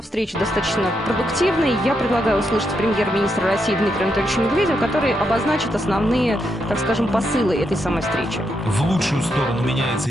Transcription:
0.35 A1 A2 E3 A3
0.52 A1 A2 E3 A3
0.66 A1 A2 E3 A3
0.82 A2 E3 A3
0.99 A1 A2 E3 A3
1.15 E2 A2 E3 A3
1.31 G2 A2 E3 A3
1.47 A1 A2 E3 A3
1.62 C2 C3 G3 C4
1.78 C3 G3 C4
1.94 C2 C3 G3 C4
2.10 G1 G2 D3 G3
2.26 D2 G2 D3 G3
2.42 G1 G2 D3 G3
2.58 G1 G2 D3 G3
2.74 G2 D3 G3
2.90 A1 A2 E3 A3
3.07 A1 A2 E3 A3
3.23 A1 A2 E3 A3
3.39 A2 E3 A3
3.55 A1 A2 E3 A3
3.70 E2 A2 E3 A3
3.86 G2 A2 E3 A3
4.03 A1 A2 E3 A3
4.19 C2 C3 G3 C4
4.35 C3 G3 C4
4.49 F1 C3 G3 C4
4.66 G1 G2 D3 G3
4.82 D2 G2 D3 G3
4.98 G1 G2 D3 G3
5.14 G1 G2 D3 G3
5.31 G2 D3 G3
5.46 A1 A2 E3 A3
5.64 A1 A2 E3
5.80 A1 A2 E3
5.95 A1 A2 E3
6.11 A1 A2 E3
6.29 A1 A2 E3
6.44 A1 A2 E3
6.60 A1 A2 E3
6.75 C2 C3 G3 C4
6.92 C2 C3 G3
7.08 C2 C3 G3
7.24 G1 G2 D3 G3
7.39 G1 G2 D3
7.56 G1 G2 D3
7.71 G1 G2 D3
7.88 G1 G2 D3
8.02 A1 A2 E3 A3
8.18 A1 A2 E3
8.34 A1 A2 E3
8.50 A1 A2 E3
8.67 A1 A2 E3
8.83 A1 A2 E3
8.99 A1 A2 E3
9.15 A1 A2 E3
9.31 C2 C3 G3 C4
9.47 C2 C3 G3
9.64 C2 C3 G3
9.79 G1 G2 D3 G3
9.95 G1 G2 D3

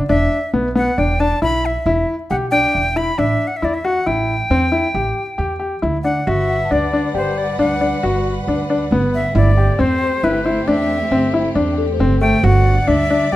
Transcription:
Already playing: F#5
0.09 E1 D4 E5
0.53 B1 B3
0.75 B3 F#5
0.98 E1 D4 G5
1.20 D4 A5
1.42 B1 E4 B5
1.66 E5
1.86 E1 E4
2.30 B1 G4 F#5
2.51 D4 G5
2.73 E1 E5
2.96 E4 B5
3.18 A1 D4 E5
3.47 F#5
3.57 E5
3.62 E2 E4 D5
3.74 E5
3.85 F#4 F#5
4.06 A1 E4 G5
4.50 E2 C4
4.72 E4
4.94 A1 G4
5.38 E2 G4
5.60 G4
5.82 D2 E4
6.04 D4 F#5
6.27 G1 G3 F#4 B4 E5 F#5
6.49 F#5
6.65 A5
6.71 D2 D4 D5
6.93 D4
7.14 G1 G4 C5 D5
7.38 D5
7.58 D2 D4 F#5
7.81 D4
8.03 G1 F#4
8.47 D2 D4
8.70 D4
8.91 G1 B3
9.14 E5
9.35 G1 A3 C4 E4 G4 D5
9.57 G4
9.79 E2 C4 C5
10.23 G1 E4 B4
10.45 E4 C5
10.68 E2 D4 E5
11.11 G1 C4
11.34 E4
11.55 E2 D4
11.78 A4
11.94 C5
11.99 G1 C4
12.21 A3 G5
12.43 G1 G3 D4 F#4 D5 F#5
12.87 D2 D4 E5
13.10 D4 E5
13.32 G1 G4 D5

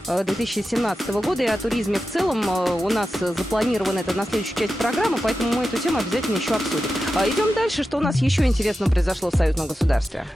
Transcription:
0.05 open hi-hat
0.17 closed hi-hat
0.29 kick, snare, closed hi-hat
0.41 closed hi-hat
0.52 open hi-hat
0.65 closed hi-hat
0.76 kick, snare, closed hi-hat
0.88 closed hi-hat
1.00 snare, open hi-hat
1.12 closed hi-hat
1.24 kick, snare, closed hi-hat
1.36 closed hi-hat
1.48 snare, open hi-hat
1.60 closed hi-hat
1.71 kick, snare, closed hi-hat
1.84 closed hi-hat
1.95 snare, open hi-hat
2.08 closed hi-hat
2.19 kick, snare, closed hi-hat
2.31 closed hi-hat
2.43 snare, open hi-hat
2.55 closed hi-hat
2.67 kick, snare, closed hi-hat
2.79 closed hi-hat
2.90 snare, open hi-hat
3.03 closed hi-hat
3.14 kick, snare, closed hi-hat
3.27 closed hi-hat
3.38 snare, open hi-hat
3.50 closed hi-hat
3.62 kick, snare, closed hi-hat
3.74 closed hi-hat
3.86 snare, open hi-hat
3.98 closed hi-hat
4.10 kick, snare, closed hi-hat
4.22 closed hi-hat
4.33 snare, open hi-hat
4.46 closed hi-hat
4.57 kick, snare, closed hi-hat
4.70 snare, closed hi-hat
4.81 snare, open hi-hat
4.93 snare, closed hi-hat
5.05 kick, snare, closed hi-hat
5.17 snare, closed hi-hat
5.29 snare, open hi-hat
5.41 snare, closed hi-hat
5.52 kick, snare, closed hi-hat
5.65 snare, closed hi-hat
5.76 snare, open hi-hat
5.89 snare, closed hi-hat
6.00 kick, snare, closed hi-hat
6.12 snare, closed hi-hat
6.24 snare, open hi-hat
6.36 snare, closed hi-hat
6.48 kick, snare, closed hi-hat
6.54 snare
6.60 snare, closed hi-hat
6.66 snare
6.71 snare, open hi-hat
6.78 snare
6.84 snare, closed hi-hat
6.90 snare
6.95 kick, snare, closed hi-hat
7.01 snare
7.08 snare, closed hi-hat
7.13 snare
7.19 snare, open hi-hat
7.25 snare
7.31 snare, closed hi-hat
7.37 snare
8.03 high tom
8.14 mid tom
8.27 mid tom
8.38 kick, closed hi-hat, crash
8.50 closed hi-hat
8.62 open hi-hat
8.74 closed hi-hat
8.86 kick, closed hi-hat
8.98 closed hi-hat
9.10 open hi-hat
9.22 closed hi-hat
9.33 kick, closed hi-hat
9.46 closed hi-hat
9.57 open hi-hat
9.70 closed hi-hat
9.81 kick, closed hi-hat
9.93 closed hi-hat

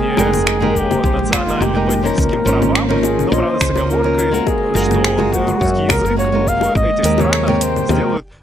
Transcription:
Already playing: D#3 G#3 A#3 D#4 G4 G#4 A#4 G5
0.17 F1 G#3 D#4 A#4 G5, high bongo, cabasa
0.34 low conga, cabasa
0.46 finger snap, high bongo, cabasa
0.60 G#3 D#4 G4 A#4, low conga
0.75 G4, kick, cabasa
0.91 high bongo, low conga, cabasa
1.03 C2 G#3 D#4 G4 C5, kick, cabasa
1.19 high bongo
1.32 F1 F4, finger snap, kick, cabasa
1.46 G#3 D#4 G4 A#4, cabasa
1.60 F1 G4, high bongo, cabasa
1.75 G#3 D#4 G4 A#4
1.89 high bongo, cabasa
2.03 F3 C#4 D#4 A#4, cabasa
2.18 C#2 C#4 F4 A#4, kick, cabasa
2.33 high bongo
2.45 G#1 F3 C#4 D#4 A#4, cabasa
2.62 high bongo, low conga, cabasa
2.75 finger snap, cabasa
2.89 F3 C#4 D#4 A#4, low conga
3.03 G#4, high bongo, cabasa
3.19 low conga, cabasa
3.30 A#1 F3 C#4 D#4 C5 D#5, high bongo, cabasa
3.61 C#2, finger snap, kick, cabasa
3.74 F3 C#4 D#4 A#4, high bongo, cabasa
3.90 A#4, cabasa
4.03 F3 C#4 D#4 A#4, high bongo
4.19 cabasa
4.31 G#3 F4 F#4 A#4, cabasa
4.46 G#3 G#4, kick, high bongo, cabasa
4.74 F#1 G#3 F4 F#4 A#4, high bongo, cabasa
4.91 low conga, cabasa
5.04 finger snap, cabasa
5.18 G#3 F4 F#4 A#4, high bongo, low conga
5.32 F#4, kick, cabasa
5.47 high bongo, low conga, cabasa
5.60 F#2 G#3 F4 F#4 C#5, kick, cabasa
5.89 C#2 A#4, finger snap, kick, high bongo, cabasa
6.05 F#1, cabasa
6.16 G#3 F4 F#4 C#5, high bongo, cabasa
6.32 G#3 F4 F#4 A#4
6.47 F5, kick, cabasa
6.61 high bongo, cabasa
6.75 G#1 C3 A#3 D#5 G5, kick, high bongo, cabasa
7.02 D#2 G#3 C4 G4 A#4, closed hi-hat, cabasa
7.18 C#5, high bongo, low conga, cabasa
7.33 finger snap, cabasa
7.47 G#3 C4 G4 A#4, high bongo, low conga
7.61 C5, closed hi-hat, cabasa
7.76 low conga, cabasa
7.88 D#2 G#3 C4 G4 A#4 C5, high bongo, cabasa

